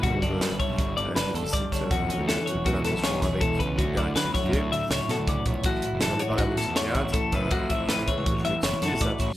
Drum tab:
HH |xxxxxxxxxx|xxxxxxxxxx|xxxxxxxxxx|xxxxxxxxxx|
SD |--o---o--o|--o--ooo--|--oo--oo--|--o--oo---|
BD |oo-oo---oo|o---o--ooo|oo-oo---oo|o---o--ooo|

HH |xxxxxxxxxx|
SD |--o---oo--|
BD |oo-oo---oo|